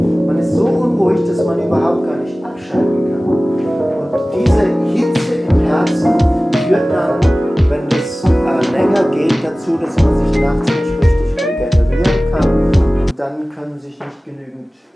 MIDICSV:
0, 0, Header, 1, 5, 480
1, 0, Start_track
1, 0, Tempo, 689655
1, 1186, Time_signature, 4, 2, 24, 8
1, 9123, End_track
2, 0, Start_track
2, 0, Title_t, "Hollow-body jazz guitar"
2, 0, Program_c, 0, 26
2, 0, Note_on_c, 0, 70, 82
2, 119, Note_off_c, 0, 70, 0
2, 122, Note_on_c, 0, 73, 84
2, 219, Note_off_c, 0, 73, 0
2, 230, Note_on_c, 0, 73, 93
2, 451, Note_off_c, 0, 73, 0
2, 473, Note_on_c, 0, 70, 84
2, 537, Note_off_c, 0, 70, 0
2, 723, Note_on_c, 0, 70, 78
2, 958, Note_on_c, 0, 68, 64
2, 961, Note_off_c, 0, 70, 0
2, 1404, Note_off_c, 0, 68, 0
2, 3124, Note_on_c, 0, 68, 81
2, 3493, Note_off_c, 0, 68, 0
2, 3496, Note_on_c, 0, 70, 93
2, 3941, Note_off_c, 0, 70, 0
2, 3982, Note_on_c, 0, 70, 77
2, 4079, Note_off_c, 0, 70, 0
2, 4079, Note_on_c, 0, 73, 94
2, 4208, Note_off_c, 0, 73, 0
2, 4213, Note_on_c, 0, 77, 108
2, 4551, Note_off_c, 0, 77, 0
2, 4554, Note_on_c, 0, 75, 97
2, 4689, Note_off_c, 0, 75, 0
2, 4692, Note_on_c, 0, 73, 85
2, 5039, Note_off_c, 0, 73, 0
2, 5042, Note_on_c, 0, 71, 86
2, 5178, Note_off_c, 0, 71, 0
2, 5178, Note_on_c, 0, 70, 83
2, 5522, Note_off_c, 0, 70, 0
2, 5525, Note_on_c, 0, 71, 82
2, 6688, Note_off_c, 0, 71, 0
2, 7206, Note_on_c, 0, 68, 84
2, 7443, Note_off_c, 0, 68, 0
2, 7445, Note_on_c, 0, 70, 97
2, 7659, Note_off_c, 0, 70, 0
2, 7678, Note_on_c, 0, 70, 77
2, 7917, Note_on_c, 0, 75, 100
2, 7919, Note_off_c, 0, 70, 0
2, 8298, Note_off_c, 0, 75, 0
2, 8298, Note_on_c, 0, 71, 86
2, 8387, Note_off_c, 0, 71, 0
2, 8404, Note_on_c, 0, 70, 98
2, 8598, Note_off_c, 0, 70, 0
2, 8604, Note_on_c, 0, 67, 64
2, 8623, Note_off_c, 0, 67, 0
2, 8625, Note_on_c, 0, 68, 73
2, 9123, Note_off_c, 0, 68, 0
2, 9123, End_track
3, 0, Start_track
3, 0, Title_t, "Felt piano"
3, 0, Program_c, 1, 0
3, 0, Control_c, 1, 64, 127
3, 0, Note_on_c, 1, 53, 77
3, 0, Note_on_c, 1, 58, 65
3, 0, Note_on_c, 1, 61, 58
3, 0, Note_on_c, 1, 63, 60
3, 0, Note_on_c, 1, 68, 77
3, 1, Note_off_c, 1, 61, 0
3, 1, Note_on_c, 1, 61, 62
3, 14, Note_off_c, 1, 63, 0
3, 14, Note_on_c, 1, 63, 73
3, 23, Note_off_c, 1, 68, 0
3, 23, Note_on_c, 1, 68, 86
3, 268, Note_off_c, 1, 53, 0
3, 274, Note_off_c, 1, 58, 0
3, 280, Note_off_c, 1, 61, 0
3, 286, Note_off_c, 1, 63, 0
3, 291, Note_off_c, 1, 68, 0
3, 357, Note_on_c, 1, 53, 84
3, 370, Note_on_c, 1, 58, 65
3, 382, Note_on_c, 1, 61, 60
3, 390, Note_on_c, 1, 63, 56
3, 400, Note_on_c, 1, 70, 86
3, 724, Note_off_c, 1, 70, 0
3, 734, Note_on_c, 1, 70, 62
3, 739, Note_on_c, 1, 65, 48
3, 949, Note_off_c, 1, 70, 0
3, 952, Note_off_c, 1, 65, 0
3, 964, Note_on_c, 1, 73, 65
3, 972, Note_on_c, 1, 68, 59
3, 1007, Note_off_c, 1, 53, 0
3, 1013, Note_off_c, 1, 58, 0
3, 1019, Note_off_c, 1, 61, 0
3, 1023, Note_off_c, 1, 63, 0
3, 1084, Note_off_c, 1, 73, 0
3, 1088, Note_off_c, 1, 68, 0
3, 1097, Note_on_c, 1, 75, 57
3, 1100, Note_on_c, 1, 70, 47
3, 1180, Note_on_c, 1, 54, 65
3, 1194, Note_on_c, 1, 59, 63
3, 1196, Control_c, 1, 64, 0
3, 1201, Note_on_c, 1, 61, 58
3, 1214, Note_on_c, 1, 64, 68
3, 1226, Note_on_c, 1, 68, 80
3, 1318, Note_off_c, 1, 75, 0
3, 1319, Note_off_c, 1, 70, 0
3, 1330, Control_c, 1, 64, 127
3, 1755, Note_off_c, 1, 54, 0
3, 1763, Note_off_c, 1, 59, 0
3, 1766, Note_off_c, 1, 61, 0
3, 1773, Note_off_c, 1, 64, 0
3, 1778, Note_off_c, 1, 68, 0
3, 1904, Note_on_c, 1, 54, 76
3, 1916, Note_on_c, 1, 59, 71
3, 1929, Note_on_c, 1, 61, 73
3, 1939, Note_on_c, 1, 64, 58
3, 1949, Note_on_c, 1, 68, 84
3, 2191, Note_off_c, 1, 54, 0
3, 2197, Note_off_c, 1, 59, 0
3, 2204, Note_off_c, 1, 61, 0
3, 2209, Note_off_c, 1, 64, 0
3, 2214, Note_off_c, 1, 68, 0
3, 2268, Note_on_c, 1, 54, 76
3, 2280, Note_on_c, 1, 59, 54
3, 2289, Note_on_c, 1, 61, 61
3, 2300, Note_on_c, 1, 64, 66
3, 2310, Note_on_c, 1, 68, 83
3, 2400, Note_off_c, 1, 68, 0
3, 2536, Note_on_c, 1, 76, 59
3, 2539, Note_on_c, 1, 71, 51
3, 2628, Note_off_c, 1, 76, 0
3, 2630, Note_off_c, 1, 71, 0
3, 2640, Note_on_c, 1, 75, 59
3, 2646, Note_on_c, 1, 70, 53
3, 2861, Note_off_c, 1, 75, 0
3, 2864, Note_off_c, 1, 70, 0
3, 2876, Note_on_c, 1, 73, 64
3, 2881, Note_on_c, 1, 68, 48
3, 2922, Note_off_c, 1, 54, 0
3, 2928, Note_off_c, 1, 59, 0
3, 2933, Note_off_c, 1, 61, 0
3, 2938, Note_off_c, 1, 64, 0
3, 3000, Note_off_c, 1, 73, 0
3, 3003, Note_off_c, 1, 68, 0
3, 3016, Note_on_c, 1, 71, 60
3, 3018, Note_on_c, 1, 66, 48
3, 3105, Note_on_c, 1, 53, 67
3, 3116, Control_c, 1, 64, 0
3, 3117, Note_on_c, 1, 58, 69
3, 3124, Note_on_c, 1, 61, 63
3, 3135, Note_on_c, 1, 63, 70
3, 3146, Note_on_c, 1, 68, 83
3, 3235, Control_c, 1, 64, 127
3, 3237, Note_off_c, 1, 71, 0
3, 3238, Note_off_c, 1, 66, 0
3, 3678, Note_off_c, 1, 53, 0
3, 3684, Note_off_c, 1, 58, 0
3, 3688, Note_off_c, 1, 61, 0
3, 3693, Note_off_c, 1, 63, 0
3, 3699, Note_off_c, 1, 68, 0
3, 3815, Note_on_c, 1, 53, 77
3, 3827, Note_on_c, 1, 58, 70
3, 3837, Note_on_c, 1, 61, 72
3, 3848, Note_on_c, 1, 63, 76
3, 3858, Note_on_c, 1, 68, 83
3, 4107, Note_off_c, 1, 53, 0
3, 4113, Note_off_c, 1, 58, 0
3, 4118, Note_off_c, 1, 61, 0
3, 4123, Note_off_c, 1, 63, 0
3, 4129, Note_off_c, 1, 68, 0
3, 4190, Note_on_c, 1, 53, 70
3, 4201, Note_on_c, 1, 58, 65
3, 4210, Note_on_c, 1, 61, 64
3, 4221, Note_on_c, 1, 63, 65
3, 4231, Note_on_c, 1, 64, 76
3, 4255, Note_off_c, 1, 64, 0
3, 4278, Note_on_c, 1, 65, 84
3, 4680, Note_on_c, 1, 77, 54
3, 4685, Note_on_c, 1, 70, 50
3, 4780, Note_off_c, 1, 77, 0
3, 4782, Note_off_c, 1, 70, 0
3, 4799, Note_on_c, 1, 75, 66
3, 4804, Note_on_c, 1, 70, 59
3, 4843, Note_off_c, 1, 53, 0
3, 4848, Note_off_c, 1, 58, 0
3, 4853, Note_off_c, 1, 61, 0
3, 4858, Note_off_c, 1, 63, 0
3, 4887, Note_off_c, 1, 65, 0
3, 4921, Note_off_c, 1, 75, 0
3, 4924, Note_off_c, 1, 70, 0
3, 4929, Note_on_c, 1, 73, 55
3, 4934, Note_on_c, 1, 68, 46
3, 5020, Note_on_c, 1, 54, 70
3, 5030, Note_on_c, 1, 59, 64
3, 5035, Control_c, 1, 64, 0
3, 5041, Note_on_c, 1, 61, 64
3, 5053, Note_off_c, 1, 68, 0
3, 5053, Note_on_c, 1, 64, 59
3, 5064, Note_on_c, 1, 68, 81
3, 5154, Note_off_c, 1, 73, 0
3, 5175, Control_c, 1, 64, 127
3, 5595, Note_off_c, 1, 54, 0
3, 5600, Note_off_c, 1, 59, 0
3, 5606, Note_off_c, 1, 61, 0
3, 5612, Note_off_c, 1, 64, 0
3, 5617, Note_off_c, 1, 68, 0
3, 5730, Note_on_c, 1, 54, 82
3, 5741, Note_on_c, 1, 59, 72
3, 5751, Note_on_c, 1, 61, 71
3, 5764, Note_on_c, 1, 64, 80
3, 5775, Note_on_c, 1, 71, 86
3, 6024, Note_off_c, 1, 54, 0
3, 6030, Note_off_c, 1, 59, 0
3, 6035, Note_off_c, 1, 61, 0
3, 6041, Note_off_c, 1, 64, 0
3, 6047, Note_off_c, 1, 71, 0
3, 6106, Note_on_c, 1, 54, 83
3, 6117, Note_on_c, 1, 59, 68
3, 6129, Note_on_c, 1, 61, 61
3, 6139, Note_on_c, 1, 64, 67
3, 6150, Note_on_c, 1, 68, 85
3, 6761, Note_off_c, 1, 54, 0
3, 6766, Note_off_c, 1, 59, 0
3, 6772, Note_off_c, 1, 61, 0
3, 6777, Note_off_c, 1, 64, 0
3, 6783, Note_off_c, 1, 68, 0
3, 6936, Note_on_c, 1, 53, 67
3, 6947, Note_on_c, 1, 58, 65
3, 6955, Control_c, 1, 64, 0
3, 6957, Note_on_c, 1, 61, 69
3, 6968, Note_on_c, 1, 63, 68
3, 6980, Note_on_c, 1, 68, 79
3, 7097, Control_c, 1, 64, 127
3, 7694, Note_off_c, 1, 53, 0
3, 7699, Note_off_c, 1, 58, 0
3, 7704, Note_off_c, 1, 61, 0
3, 7710, Note_off_c, 1, 63, 0
3, 7716, Note_off_c, 1, 68, 0
3, 8621, Note_on_c, 1, 53, 69
3, 8630, Note_on_c, 1, 58, 71
3, 8642, Note_on_c, 1, 61, 66
3, 8653, Note_on_c, 1, 63, 61
3, 8666, Note_on_c, 1, 68, 74
3, 8817, Note_off_c, 1, 53, 0
3, 8822, Note_off_c, 1, 58, 0
3, 8828, Note_off_c, 1, 61, 0
3, 8834, Note_off_c, 1, 63, 0
3, 8840, Note_off_c, 1, 68, 0
3, 8862, Note_on_c, 1, 54, 64
3, 8871, Note_on_c, 1, 58, 45
3, 8875, Control_c, 1, 64, 0
3, 8882, Note_on_c, 1, 61, 63
3, 8895, Note_on_c, 1, 64, 59
3, 8905, Note_on_c, 1, 68, 71
3, 8918, Note_on_c, 1, 59, 50
3, 8920, Note_off_c, 1, 58, 0
3, 8997, Control_c, 1, 64, 127
3, 9123, Note_off_c, 1, 54, 0
3, 9123, Note_off_c, 1, 59, 0
3, 9123, Note_off_c, 1, 61, 0
3, 9123, Note_off_c, 1, 64, 0
3, 9123, Note_off_c, 1, 68, 0
3, 9123, End_track
4, 0, Start_track
4, 0, Title_t, "Sub bass"
4, 0, Program_c, 2, 38
4, 6950, Note_on_c, 2, 27, 96
4, 7357, Note_off_c, 2, 27, 0
4, 7571, Note_on_c, 2, 29, 46
4, 7610, Note_off_c, 2, 29, 0
4, 7675, Note_on_c, 2, 29, 89
4, 7876, Note_off_c, 2, 29, 0
4, 8050, Note_on_c, 2, 29, 42
4, 8090, Note_off_c, 2, 29, 0
4, 8164, Note_on_c, 2, 29, 73
4, 8361, Note_off_c, 2, 29, 0
4, 8390, Note_on_c, 2, 27, 92
4, 8593, Note_off_c, 2, 27, 0
4, 8626, Note_on_c, 2, 28, 86
4, 8831, Note_off_c, 2, 28, 0
4, 8866, Note_on_c, 2, 30, 103
4, 9123, Note_off_c, 2, 30, 0
4, 9123, End_track
5, 0, Start_track
5, 0, Title_t, "Drums"
5, 3105, Note_on_c, 9, 36, 102
5, 3108, Note_on_c, 9, 42, 64
5, 3174, Note_off_c, 9, 36, 0
5, 3178, Note_off_c, 9, 42, 0
5, 3585, Note_on_c, 9, 42, 50
5, 3590, Note_on_c, 9, 38, 102
5, 3655, Note_off_c, 9, 42, 0
5, 3660, Note_off_c, 9, 38, 0
5, 3831, Note_on_c, 9, 36, 85
5, 3900, Note_off_c, 9, 36, 0
5, 4084, Note_on_c, 9, 42, 60
5, 4154, Note_off_c, 9, 42, 0
5, 4311, Note_on_c, 9, 42, 45
5, 4321, Note_on_c, 9, 36, 76
5, 4381, Note_off_c, 9, 42, 0
5, 4390, Note_off_c, 9, 36, 0
5, 4543, Note_on_c, 9, 42, 58
5, 4550, Note_on_c, 9, 38, 97
5, 4613, Note_off_c, 9, 42, 0
5, 4620, Note_off_c, 9, 38, 0
5, 5024, Note_on_c, 9, 36, 97
5, 5029, Note_on_c, 9, 42, 72
5, 5094, Note_off_c, 9, 36, 0
5, 5098, Note_off_c, 9, 42, 0
5, 5269, Note_on_c, 9, 38, 31
5, 5282, Note_on_c, 9, 36, 87
5, 5338, Note_off_c, 9, 38, 0
5, 5351, Note_off_c, 9, 36, 0
5, 5503, Note_on_c, 9, 42, 47
5, 5509, Note_on_c, 9, 38, 103
5, 5573, Note_off_c, 9, 42, 0
5, 5578, Note_off_c, 9, 38, 0
5, 5751, Note_on_c, 9, 36, 86
5, 5755, Note_on_c, 9, 42, 43
5, 5821, Note_off_c, 9, 36, 0
5, 5825, Note_off_c, 9, 42, 0
5, 5995, Note_on_c, 9, 38, 29
5, 6009, Note_on_c, 9, 42, 52
5, 6065, Note_off_c, 9, 38, 0
5, 6078, Note_off_c, 9, 42, 0
5, 6234, Note_on_c, 9, 42, 41
5, 6304, Note_off_c, 9, 42, 0
5, 6468, Note_on_c, 9, 42, 57
5, 6475, Note_on_c, 9, 38, 100
5, 6538, Note_off_c, 9, 42, 0
5, 6545, Note_off_c, 9, 38, 0
5, 6948, Note_on_c, 9, 36, 114
5, 6953, Note_on_c, 9, 42, 66
5, 7017, Note_off_c, 9, 36, 0
5, 7022, Note_off_c, 9, 42, 0
5, 7189, Note_on_c, 9, 82, 53
5, 7258, Note_off_c, 9, 82, 0
5, 7427, Note_on_c, 9, 42, 47
5, 7433, Note_on_c, 9, 38, 106
5, 7497, Note_off_c, 9, 42, 0
5, 7502, Note_off_c, 9, 38, 0
5, 7673, Note_on_c, 9, 36, 97
5, 7676, Note_on_c, 9, 82, 42
5, 7742, Note_off_c, 9, 36, 0
5, 7746, Note_off_c, 9, 82, 0
5, 7926, Note_on_c, 9, 42, 58
5, 7995, Note_off_c, 9, 42, 0
5, 8156, Note_on_c, 9, 42, 44
5, 8156, Note_on_c, 9, 82, 44
5, 8163, Note_on_c, 9, 36, 76
5, 8225, Note_off_c, 9, 42, 0
5, 8225, Note_off_c, 9, 82, 0
5, 8233, Note_off_c, 9, 36, 0
5, 8383, Note_on_c, 9, 42, 60
5, 8390, Note_on_c, 9, 38, 100
5, 8453, Note_off_c, 9, 42, 0
5, 8460, Note_off_c, 9, 38, 0
5, 8642, Note_on_c, 9, 82, 40
5, 8712, Note_off_c, 9, 82, 0
5, 8864, Note_on_c, 9, 36, 120
5, 8867, Note_on_c, 9, 42, 72
5, 8934, Note_off_c, 9, 36, 0
5, 8937, Note_off_c, 9, 42, 0
5, 9100, Note_on_c, 9, 82, 52
5, 9123, Note_off_c, 9, 82, 0
5, 9123, End_track
0, 0, End_of_file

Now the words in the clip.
Man ist so unruhig, dass man überhaupt gar nicht abschalten kann. Und diese Hitze im Herzen führt dann, wenn das äh, länger geht, dazu, dass man sich nachts nicht richtig regenerieren kann und dann können sich nicht genügend